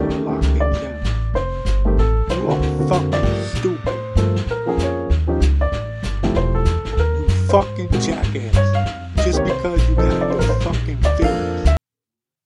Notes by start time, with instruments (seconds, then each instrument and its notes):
Already playing: grand piano D#3 A3 C#4 G4
0.09 upright bass D#2, brush sweep, snare
0.29 grand piano D#3 A3 C#4 G4
0.41 upright bass C#2, snare, hi-hat pedal
0.60 grand piano D5
0.72 upright bass D2, brush sweep, snare
1.02 upright bass A1, snare, hi-hat pedal
1.34 upright bass F1, grand piano C5, brush sweep, snare
1.65 upright bass G1, snare, hi-hat pedal
1.85 grand piano D#3 A3 C4 G4
1.97 upright bass A1, grand piano A4, brush sweep, snare
2.27 upright bass C2, grand piano C5, snare, hi-hat pedal
2.47 grand piano D3 A#3 C4 F#4, snare
2.60 upright bass D2, snare
2.79 grand piano D3 A#3 C4 F#4
2.91 upright bass F2, snare, hi-hat pedal
3.12 grand piano D5, snare
3.22 upright bass G2, grand piano F3 A3 A#3 G4, brush sweep, kick, snare, ride
3.53 upright bass A#2, snare, hi-hat pedal
3.84 upright bass A2, grand piano C5, brush sweep, snare
4.16 upright bass G2, grand piano F3 A3 A#3 A4, snare, hi-hat pedal
4.36 snare
4.46 upright bass A#2, brush sweep, snare
4.51 grand piano A#4
4.66 grand piano F3 A#3 C#4 G#4
4.77 upright bass F2, snare, hi-hat pedal
4.83 grand piano C#5
5.10 upright bass D#2, brush sweep, snare
5.27 grand piano F3 C#4 D#4 G4
5.40 upright bass C#2, snare, hi-hat pedal
5.61 grand piano D5
5.72 upright bass A1, brush sweep, snare
6.03 upright bass G1, snare, hi-hat pedal
6.23 grand piano F3 A3 E4 G4, snare
6.34 upright bass E1, grand piano C5, brush sweep, snare
6.55 grand piano A4
6.65 upright bass E2, snare, hi-hat pedal
6.76 upright bass C2
6.85 upright bass A1, snare
6.93 grand piano A4
6.97 upright bass D#2, grand piano A#4, brush sweep, snare
7.27 upright bass F#2, snare, hi-hat pedal
7.49 grand piano C5
7.59 upright bass G#2, brush sweep, snare
7.90 upright bass A#2, grand piano C3 G#3 A#3, snare, hi-hat pedal
7.94 grand piano F#4
8.09 muted upright bass stroke, snare
8.22 upright bass G#2, brush sweep, snare
8.53 upright bass G2, grand piano C#5, snare, hi-hat pedal
8.73 grand piano F5, snare
8.84 upright bass F2, brush sweep, snare
9.15 upright bass C#2, grand piano D#5, snare, hi-hat pedal
9.33 grand piano D#3 A#3 C4 G4 C#5
9.45 upright bass C2, brush sweep, snare
9.50 grand piano C5
9.65 muted upright bass stroke
9.76 upright bass A#1, snare, hi-hat pedal
9.97 grand piano F3 C4 D#4 A4
10.07 upright bass F1, brush sweep, snare
10.21 grand piano D5
10.30 grand piano C5
10.39 upright bass A1, grand piano A#4, snare, hi-hat pedal
10.49 grand piano C5
10.60 snare
10.70 upright bass A#1, brush sweep, snare
11.02 upright bass D2, grand piano D5, snare, hi-hat pedal
11.21 grand piano F3 A#3 D4 A4 F5, muted upright bass stroke, kick, crash
11.33 upright bass F2, brush sweep
11.65 upright bass D2, grand piano E5, snare, hi-hat pedal